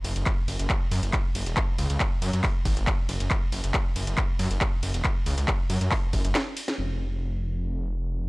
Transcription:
0.04 detuned saw bass F#1, open hi-hat, ride
0.16 detuned saw bass F#1, closed hi-hat
0.26 kick, clap, closed hi-hat
0.48 detuned saw bass F#1, open hi-hat, ride
0.59 detuned saw bass F#1, closed hi-hat
0.70 kick, clap, closed hi-hat
0.91 detuned saw bass F#2, open hi-hat, ride
1.03 detuned saw bass F#1, closed hi-hat
1.13 kick, clap, closed hi-hat
1.35 detuned saw bass F#1, open hi-hat, ride
1.46 detuned saw bass E1, closed hi-hat
1.57 kick, clap, closed hi-hat
1.78 detuned saw bass C#2, open hi-hat, ride
1.90 detuned saw bass C#2, closed hi-hat
2.00 kick, clap, closed hi-hat
2.22 detuned saw bass F#2, open hi-hat, ride
2.33 detuned saw bass F#2, closed hi-hat
2.44 kick, clap, open hi-hat
2.65 detuned saw bass G#1, kick, open hi-hat, ride
2.77 detuned saw bass G#1, closed hi-hat
2.87 kick, clap, closed hi-hat
3.09 detuned saw bass F#1, open hi-hat, ride
3.20 detuned saw bass F#1, closed hi-hat
3.31 kick, clap, closed hi-hat
3.52 detuned saw bass F#1, open hi-hat, ride
3.64 detuned saw bass F#1, closed hi-hat
3.74 kick, clap, closed hi-hat
3.96 detuned saw bass F#1, open hi-hat, ride
4.07 detuned saw bass F#1, closed hi-hat
4.18 kick, clap, closed hi-hat
4.39 detuned saw bass F#2, open hi-hat, ride
4.51 detuned saw bass F#1, closed hi-hat
4.61 kick, clap, closed hi-hat
4.83 detuned saw bass F#1, open hi-hat, ride
4.94 detuned saw bass E1, closed hi-hat
5.04 kick, clap, closed hi-hat
5.26 detuned saw bass C#2, open hi-hat, ride
5.38 detuned saw bass C#2, closed hi-hat
5.48 kick, clap, closed hi-hat
5.70 detuned saw bass F#2, open hi-hat, ride
5.81 detuned saw bass F#2, closed hi-hat
5.91 kick, clap, open hi-hat
6.13 detuned saw bass F#1, kick, open hi-hat, ride
6.25 detuned saw bass F#1, closed hi-hat
6.35 snare, clap, closed hi-hat
6.57 open hi-hat, ride
6.68 snare, closed hi-hat
6.78 detuned saw bass F1

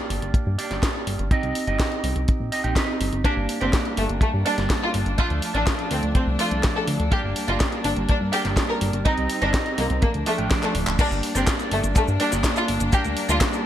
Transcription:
Already playing: clean electric guitar A#3 D4 G4 D5
0.10 analog synth bass G1, open hi-hat
0.22 analog synth bass G1, closed hi-hat
0.34 kick, closed hi-hat
0.46 analog synth bass G2
0.58 clean electric guitar A#3 D4 G4 D5, open hi-hat
0.71 analog synth bass G1, snare, closed hi-hat
0.83 kick, snare, closed hi-hat
1.07 analog synth bass G1, open hi-hat
1.19 analog synth bass G1, closed hi-hat
1.31 clean electric guitar C4 D#4 G4 D#5, kick, closed hi-hat
1.43 analog synth bass C2, closed hi-hat
1.55 open hi-hat
1.67 analog synth bass G1, clean electric guitar C4 D#4 G4 D#5, closed hi-hat
1.80 kick, snare, closed hi-hat
1.92 closed hi-hat
2.04 analog synth bass C2, open hi-hat
2.16 analog synth bass C2, closed hi-hat
2.28 kick, closed hi-hat
2.40 analog synth bass A#1
2.52 clean electric guitar C4 D#4 G4 D#5, open hi-hat
2.64 analog synth bass A#1, clean electric guitar C4 D#4 G4 G5, closed hi-hat
2.76 clean electric guitar C4 D#4 G4 D#5, kick, snare, closed hi-hat
3.01 analog synth bass G1, open hi-hat
3.13 analog synth bass G1, closed hi-hat
3.24 string section G3 A#3 D4, clean electric guitar A#3 D4 G4 D5, violin section D4, kick, closed hi-hat
3.37 analog synth bass G1
3.49 open hi-hat
3.61 analog synth bass G1, clean electric guitar A#3 D4 G4 D5, violin section C4, closed hi-hat
3.73 kick, snare, closed hi-hat
3.85 closed hi-hat
3.97 analog synth bass G1, violin section A3, open hi-hat
4.09 analog synth bass G1, closed hi-hat
4.21 violin section A3, kick, closed hi-hat
4.34 analog synth bass G2
4.45 clean electric guitar A#3 D4 G4 D5, violin section D4, open hi-hat
4.58 analog synth bass G1, snare, closed hi-hat
4.70 kick, snare, closed hi-hat
4.82 violin section F4
4.94 analog synth bass G1, open hi-hat
5.06 analog synth bass G1, closed hi-hat
5.18 string section F3 A3, clean electric guitar A3 D4 F4 D5, violin section F4, kick, closed hi-hat
5.30 analog synth bass D2, closed hi-hat
5.42 open hi-hat
5.54 analog synth bass A1, clean electric guitar A3 D4 F4 D5, violin section D4, closed hi-hat
5.67 kick, snare, closed hi-hat
5.79 closed hi-hat
5.91 analog synth bass D2, violin section C4, open hi-hat
6.03 analog synth bass D2, closed hi-hat
6.15 violin section C4, kick, closed hi-hat
6.27 analog synth bass C2
6.39 clean electric guitar A3 D4 F4 D5, violin section F4, open hi-hat
6.51 analog synth bass C2, closed hi-hat
6.63 kick, snare, closed hi-hat
6.75 violin section A4
6.88 analog synth bass D2, open hi-hat
7.00 analog synth bass D2, closed hi-hat
7.11 string section G3 A#3, clean electric guitar A#3 D4 G4 D5, violin section G4, kick, closed hi-hat
7.24 analog synth bass G1
7.36 open hi-hat
7.48 analog synth bass G1, clean electric guitar A#3 D4 G4 D5, violin section F4, closed hi-hat
7.60 kick, snare, closed hi-hat
7.72 closed hi-hat
7.84 analog synth bass G1, violin section D4, open hi-hat
7.96 analog synth bass G1, closed hi-hat
8.09 violin section D4, kick, closed hi-hat
8.21 analog synth bass G2
8.33 clean electric guitar A#3 D4 G4 D5, violin section G4, open hi-hat
8.45 analog synth bass G1, snare, closed hi-hat
8.56 kick, snare, closed hi-hat
8.69 violin section A#4
8.81 analog synth bass G1, open hi-hat
8.93 analog synth bass G1, closed hi-hat
9.05 clean electric guitar C4 D#4 G4 D#5, string section C4 D#4, violin section D#4, kick, closed hi-hat
9.18 analog synth bass C2, closed hi-hat
9.30 open hi-hat
9.41 analog synth bass G1, clean electric guitar C4 D#4 G4 D#5, violin section D4, closed hi-hat
9.54 kick, snare, closed hi-hat
9.66 closed hi-hat
9.78 analog synth bass C2, violin section A#3, snare, open hi-hat
9.90 analog synth bass C2, closed hi-hat
10.02 string section F3 A3 D4, violin section A#3, kick, closed hi-hat
10.14 analog synth bass D2, closed hi-hat
10.26 violin section A3, clean electric guitar A3 D4 F4 D5, open hi-hat
10.38 analog synth bass A1, clean electric guitar A3 D4 F4 G5, closed hi-hat
10.50 clean electric guitar A3 D4 F4 D5, kick, snare, closed hi-hat
10.63 violin section A3, clap
10.75 analog synth bass D1, open hi-hat
10.87 analog synth bass D1, clap, closed hi-hat
10.99 string section G3 A#3 D4, clean electric guitar A#3 D4 G4 D5, violin section D4, kick, closed hi-hat, crash, cabasa
11.11 analog synth bass G1, closed hi-hat, cabasa
11.23 open hi-hat
11.35 analog synth bass G1, clean electric guitar A#3 D4 G4 D5, violin section C4, closed hi-hat, cabasa
11.47 kick, snare, clap, closed hi-hat, cabasa
11.59 closed hi-hat, cabasa
11.71 analog synth bass G1, violin section A3, open hi-hat
11.84 analog synth bass G1, closed hi-hat, cabasa
11.96 violin section A3, kick, clap, closed hi-hat, cabasa
12.08 analog synth bass G2, cabasa
12.20 clean electric guitar A#3 D4 G4 D5, violin section D4, open hi-hat
12.32 analog synth bass G1, snare, closed hi-hat, cabasa
12.44 kick, snare, clap, closed hi-hat, cabasa
12.56 violin section F4, closed hi-hat, cabasa
12.68 analog synth bass G1, open hi-hat
12.80 analog synth bass G1, closed hi-hat, cabasa
12.92 clean electric guitar A#3 D4 G4 D5, violin section G4, kick, closed hi-hat, cabasa
13.05 analog synth bass D2, closed hi-hat, cabasa
13.17 open hi-hat
13.29 analog synth bass D2, clean electric guitar A#3 D4 G4 D5, violin section F4, closed hi-hat, cabasa
13.41 kick, snare, clap, closed hi-hat, cabasa
13.53 closed hi-hat, cabasa

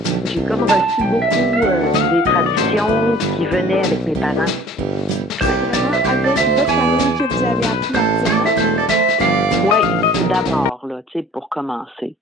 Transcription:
0.04 tuba B1, steel-string acoustic guitar D3 F3 B3 D4 G4, snare, hi-hat pedal
0.25 snare
0.36 tuba C2, steel-string acoustic guitar C3 E3 D4 G4, brush sweep, kick
0.57 upright piano C4 D4 E4 G4
0.67 steel-string acoustic guitar C3 E3 D4 G4, electric slide guitar A5, snare, hi-hat pedal
0.88 snare
0.99 tuba B1, steel-string acoustic guitar C3 E3 D4 G4, electric slide guitar G5, brush sweep, kick
1.22 electric slide guitar E5
1.30 tuba C2, steel-string acoustic guitar C3 E3 D4 G4, upright piano C4 D4 E4 G4, snare, hi-hat pedal
1.53 electric slide guitar F#5
1.62 tuba D2, steel-string acoustic guitar D3 A3 C4 F#4 A4, brush sweep, kick
1.81 upright piano C4 D4 F#4 A4
1.93 steel-string acoustic guitar D3 A3 C4 F#4 A4, pedal steel guitar F5, snare, hi-hat pedal
2.25 tuba B1, steel-string acoustic guitar D3 A3 C4 F#4 A4, pedal steel guitar D#5, brush sweep, kick
2.46 pedal steel guitar D5
2.55 tuba A1, steel-string acoustic guitar D3 A3 C4 F#4 A4, upright piano C4 D4 F#4 A4, pedal steel guitar C5, snare, hi-hat pedal
2.77 pedal steel guitar B4, snare
2.87 tuba G1, steel-string acoustic guitar D3 G3 B3 D4 G4, upright piano B3 D4 G4 B4, brush sweep, kick
3.20 tuba G1, steel-string acoustic guitar D3 G3 B3 D4 G4, snare, hi-hat pedal
3.39 upright piano B3 D4 G4 D5
3.51 tuba A1, steel-string acoustic guitar D3 G3 B3 D4 G4, brush sweep, kick
3.71 upright piano B3 D4 G4 A4
3.83 tuba B1, steel-string acoustic guitar D3 G3 B3 D4 G4, snare, hi-hat pedal
4.15 tuba C2, steel-string acoustic guitar C3 G3 B3 E4 G4, brush sweep, kick
4.35 upright piano C4 E4 G4 B4
4.46 steel-string acoustic guitar C3 G3 B3 E4 G4, snare, hi-hat pedal
4.67 snare
4.78 tuba G1, steel-string acoustic guitar C3 G3 B3 E4 G4, brush sweep, kick
5.09 steel-string acoustic guitar C3 G3 B3 E4 G4, hi-hat pedal
5.30 snare
5.41 tuba C2, steel-string acoustic guitar C3 E3 D4 G4, upright piano G3 C4 D4 E4 G4, fiddle G4, electric slide guitar C5, brush sweep, kick, snare, crash
5.73 tuba B1, steel-string acoustic guitar C3 E3 D4 G4, fiddle G4, electric slide guitar D5, kick, snare, hi-hat pedal
5.93 fiddle C5, electric slide guitar E5, snare
6.03 tuba C2, steel-string acoustic guitar C3 E3 D4 G4, fiddle G4, electric slide guitar C5, brush sweep, kick, snare
6.24 fiddle A4, electric slide guitar D5
6.35 tuba D2, steel-string acoustic guitar C3 E3 D4 G4, fiddle C5, electric slide guitar E5, kick, snare, hi-hat pedal
6.56 snare
6.67 tuba E2, steel-string acoustic guitar E3 B3 D4 G#4, fiddle D5, electric slide guitar G#5, brush sweep, kick, snare
6.87 upright piano G#3 B3 D4 E4 G#4
6.99 steel-string acoustic guitar E3 B3 D4 G#4, kick, snare, hi-hat pedal
7.20 pedal steel guitar C5
7.30 tuba B1, steel-string acoustic guitar E3 B3 D4 G#4, brush sweep, kick, snare
7.62 steel-string acoustic guitar E3 B3 D4 G#4, pedal steel guitar B4, kick, snare, hi-hat pedal
7.82 snare
7.94 tuba A1, steel-string acoustic guitar E3 A3 C4 E4 A4, fiddle A4, electric slide guitar C5, brush sweep, kick, snare
8.25 steel-string acoustic guitar E3 A3 C4 E4 A4, fiddle A4, electric slide guitar D5, kick, snare, hi-hat pedal
8.44 upright piano E3 A3 C4 E4 A4, fiddle C5, electric slide guitar E5, snare
8.56 tuba E1, steel-string acoustic guitar E3 A3 C4 E4 A4, fiddle A4, electric slide guitar C5, brush sweep, kick, snare
8.77 fiddle A4, electric slide guitar D5
8.88 steel-string acoustic guitar E3 A3 C4 E4 A4, fiddle C5, electric slide guitar E5, kick, snare, hi-hat pedal
9.08 snare
9.19 tuba G1, steel-string acoustic guitar D3 F3 B3 D4 G4, upright piano G3 B3 D4 F4 G4, fiddle D5, electric slide guitar F5, brush sweep, kick, snare
9.50 steel-string acoustic guitar D3 F3 B3 D4 G4, upright piano G3 B3 D4 F4 G4, kick, snare, hi-hat pedal
9.71 pedal steel guitar D#5, snare
9.82 tuba A1, steel-string acoustic guitar D3 F3 B3 D4 G4, pedal steel guitar F5, brush sweep, kick, snare
10.03 pedal steel guitar D#5
10.14 tuba B1, steel-string acoustic guitar D3 F3 B3 D4 G4, pedal steel guitar A#4, kick, snare, hi-hat pedal
10.34 snare
10.45 tuba C2, steel-string acoustic guitar C3 E3 D4 G4, brush sweep, kick, snare
10.66 pedal steel guitar A#4

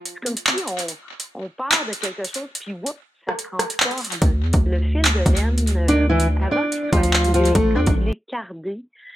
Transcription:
0.05 closed hi-hat
0.26 closed hi-hat
0.37 closed hi-hat
0.47 clap
0.58 closed hi-hat
0.68 closed hi-hat
0.79 closed hi-hat
0.88 closed hi-hat
1.20 closed hi-hat
1.72 clap, closed hi-hat
1.93 closed hi-hat
2.03 closed hi-hat
2.25 closed hi-hat
2.34 closed hi-hat
2.55 closed hi-hat
2.86 closed hi-hat
3.29 cross-stick
3.39 closed hi-hat
3.59 cross-stick, closed hi-hat
3.70 closed hi-hat
3.80 clap
3.91 closed hi-hat
3.98 closed hi-hat, open hi-hat
4.05 closed hi-hat
4.12 closed hi-hat
4.22 808-style bass D2, kick, closed hi-hat
4.43 808-style bass E2
4.53 808-style bass D2, kick, closed hi-hat
5.05 clap, closed hi-hat
5.26 808-style bass D2, kick, closed hi-hat
5.37 closed hi-hat
5.58 closed hi-hat
5.67 closed hi-hat
5.88 nylon-string guitar D4 D5, closed hi-hat
6.10 nylon-string guitar E3 E4
6.20 closed hi-hat
6.51 nylon-string guitar D4 D5
6.72 closed hi-hat
6.93 808-style bass D2, nylon-string guitar F3 F4, kick, closed hi-hat
7.03 closed hi-hat
7.13 clap
7.24 closed hi-hat
7.34 nylon-string guitar F3 F4, closed hi-hat
7.45 closed hi-hat
7.55 808-style bass A1, nylon-string guitar A3 A4, kick, closed hi-hat
7.76 808-style bass E2, nylon-string guitar D4 D5
7.86 808-style bass A1, kick, closed hi-hat

